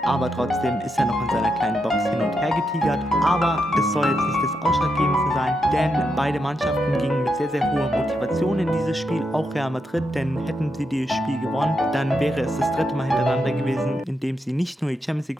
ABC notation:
X:1
M:3/4
L:1/8
Q:1/4=185
K:Db
V:1 name="Grand piano"
a3 g f2 | a c' b a g e | f d e f b2 | [K:A] g2 b d' e' d' |
c'2 e' d' c'2 | b d' c' b a f | g e f z3 | d B c B g2 |
f d e c B2 | B2 A4- | A4- A z | [ea]3 [eg] [df]2 |
[ce]3 [eg] [ea]2 | [dg] [Be]3 [Bd]2 |]
V:2 name="Grand piano"
F,,2 [A,DA]4 | D,,2 [F,DA]4 | A,,2 [F,DA]4 | [K:A] C,,2 [E,CG]4 |
G,,2 [E,CG]4 | D,,2 [F,CF]4 | D,,2 [F,B,F]4 | D,,2 [B,E]4 |
C,,2 [A,CE]2 [E,,G,DE]2 | A,,2 [A,CE]4 | E,,2 [A,CE]4 | A,,2 [A,CE]2 [A,CE]2 |
E,,2 [A,CE]2 [A,CE]2 | B,,2 [G,D]2 [G,D]2 |]